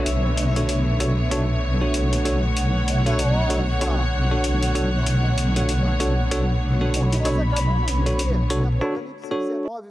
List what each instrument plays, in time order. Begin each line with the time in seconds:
Already playing: string section D3 A3 B3, analog synth pad D4 A4 B4 E5
0.06 wobble bass B1, string section C#5, closed hi-hat
0.37 closed hi-hat
0.56 tine electric piano D4 F#4 A4 C#5, closed hi-hat
0.69 closed hi-hat
1.00 tine electric piano D4 F#4 A4 C#5, closed hi-hat
1.31 tine electric piano D4 F#4 A4 C#5, closed hi-hat
1.81 tine electric piano D4 F#4 A4 C#5, analog synth pad F#5
1.94 closed hi-hat
2.13 closed hi-hat
2.25 tine electric piano D4 F#4 A4 C#5, closed hi-hat
2.57 closed hi-hat
2.88 closed hi-hat
3.06 tine electric piano D4 F#4 A4 C#5, closed hi-hat
3.19 closed hi-hat
3.50 tine electric piano D4 F#4 A4 C#5, closed hi-hat
3.81 tine electric piano D4 F#4 A4 C#5, closed hi-hat
4.31 tine electric piano D4 F#4 A4 C#5
4.44 closed hi-hat
4.62 closed hi-hat
4.75 tine electric piano D4 F#4 A4 C#5, closed hi-hat
5.06 closed hi-hat
5.38 closed hi-hat
5.56 tine electric piano D4 F#4 A4 C#5, closed hi-hat
5.69 closed hi-hat
6.00 tine electric piano D4 F#4 A4 C#5, closed hi-hat
6.31 tine electric piano D4 F#4 A4 C#5, closed hi-hat
6.81 tine electric piano D4 F#4 A4 C#5, analog synth pad B5
6.94 closed hi-hat
7.13 closed hi-hat
7.25 tine electric piano D4 F#4 A4 C#5, closed hi-hat
7.56 closed hi-hat
7.88 closed hi-hat
8.06 tine electric piano D4 F#4 A4 C#5, closed hi-hat
8.19 closed hi-hat
8.50 tine electric piano D4 F#4 A4 C#5, closed hi-hat
8.81 tine electric piano D4 F#4 A4 C#5
9.31 tine electric piano D4 F#4 A4 C#5